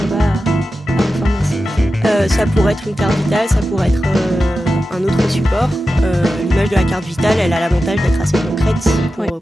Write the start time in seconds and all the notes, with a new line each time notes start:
0.09 F3 A3 B3 E4, closed hi-hat
0.20 G#1 B3 E4 F4 A4 E5, kick, closed hi-hat
0.35 muted clean electric guitar stroke, closed hi-hat, high conga
0.46 G1 F3 A3 B3 E4 F4 A4 E5, closed hi-hat, muted conga
0.61 closed hi-hat
0.72 G2 D3, muted clean electric guitar stroke, closed hi-hat, muted conga
0.87 F1 F3 A3 B3 E4 F4 A4 E5, closed hi-hat
0.98 F1, snare, high conga
1.14 F3 A3 B3 E4, muted clean electric guitar stroke, closed hi-hat
1.25 B3 F4 A4 E5, kick, open hi-hat, muted conga
1.40 G1 G2 D3, muted clean electric guitar stroke, snare, closed hi-hat
1.51 G2 B3 E4, muted clean electric guitar stroke, closed hi-hat
1.66 G2 D3 B3 F4 A4 E5, snare, closed hi-hat
1.76 G2 B3 E4, muted clean electric guitar stroke, kick, closed hi-hat, muted conga
1.93 A2, muted clean electric guitar stroke, closed hi-hat
2.03 B3 E4, muted clean electric guitar stroke, snare, high conga
2.19 F2 G2 D3, closed hi-hat
2.30 D2 B3 E4 F4 A4 E5, kick, closed hi-hat
2.46 G#1, muted clean electric guitar stroke, closed hi-hat, high conga
2.56 G1 F3 A3 B3 E4 F4 A4 E5, kick, closed hi-hat, muted conga
2.73 closed hi-hat
2.82 G2 D3, muted clean electric guitar stroke, closed hi-hat, muted conga
2.98 F1 F3 A3 B3 E4 F4 A4 E5, closed hi-hat
3.09 G1, snare, high conga
3.24 F3 A3 B3 E4, muted clean electric guitar stroke, closed hi-hat
3.35 B3 F4 A4 E5, open hi-hat, muted conga
3.51 A1 G2 D3, muted clean electric guitar stroke, kick, snare, closed hi-hat
3.61 B3 E4, muted clean electric guitar stroke, closed hi-hat, low conga
3.77 F1 G2 D3, muted clean electric guitar stroke, snare, closed hi-hat
3.87 B3 E4, kick, closed hi-hat, muted conga
4.03 G1 B3 F4 A4 E5, closed hi-hat
4.13 A1 G2 D3, muted clean electric guitar stroke, snare, high conga
4.30 F3 A3 B3 E4, closed hi-hat
4.40 B3 E4 F4 A4 E5, kick, closed hi-hat
4.56 muted clean electric guitar stroke, closed hi-hat, high conga
4.66 G1 F3 A3 B3 E4 F4 A4 E5, closed hi-hat, muted conga
4.82 closed hi-hat
4.92 G2 D3, muted clean electric guitar stroke, closed hi-hat, muted conga
5.08 F1 F3 A3 B3 E4 F4 A4 E5, closed hi-hat
5.19 F1, snare, high conga
5.33 F3 A3 B3 E4, muted clean electric guitar stroke, closed hi-hat
5.44 B3 F4 A4 E5, kick, open hi-hat, muted conga
5.60 G1 G2 D3, muted clean electric guitar stroke, snare, closed hi-hat
5.71 B3 E4, muted clean electric guitar stroke, closed hi-hat
5.86 F1 G2 D3 B3 F4 A4 E5, snare, closed hi-hat
5.97 B3 E4, muted clean electric guitar stroke, kick, closed hi-hat, muted conga
6.13 G1, muted clean electric guitar stroke, closed hi-hat
6.22 A1 G2 D3, muted clean electric guitar stroke, snare, high conga
6.39 F3 A3 B3 E4, closed hi-hat
6.50 G#1 B3 E4 F4 A4 E5, kick, closed hi-hat
6.65 muted clean electric guitar stroke, closed hi-hat, high conga
6.76 G1 F3 A3 B3 E4 F4 A4 E5, kick, closed hi-hat, muted conga
6.92 closed hi-hat
7.02 G2 D3, muted clean electric guitar stroke, closed hi-hat, muted conga
7.17 F1 F3 A3 B3 E4 F4 A4 E5, closed hi-hat
7.28 F1, snare, high conga
7.45 F3 A3 B3 E4, muted clean electric guitar stroke, closed hi-hat
7.56 B3 F4 A4 E5, open hi-hat, muted conga
7.70 G1 G2 D3, muted clean electric guitar stroke, kick, snare, closed hi-hat
7.81 B3 E4, muted clean electric guitar stroke, closed hi-hat, low conga
7.96 F1 G2 D3 B3 F4 A4 E5, snare, closed hi-hat
8.07 B3 E4, muted clean electric guitar stroke, kick, closed hi-hat, muted conga
8.23 G1, muted clean electric guitar stroke, closed hi-hat
8.33 A1 G2 D3, muted clean electric guitar stroke, snare, high conga
8.49 F3 A3 B3 E4, closed hi-hat
8.60 G#1 B3 F4 A4 E5, kick, closed hi-hat
8.76 muted clean electric guitar stroke, closed hi-hat, high conga
8.86 G1 F3 A3 B3 E4 F4 A4 E5, kick, snare, crash
9.27 G1 F3 A3 B3 E4, kick, snare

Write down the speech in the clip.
on va à, à la pharmacie. Euh, ça pourrait être une carte vitale, ça pourrait être euh, un autre support. Euh, L'image de la carte vitale, elle a l'avantage d'être assez concrète pour oui.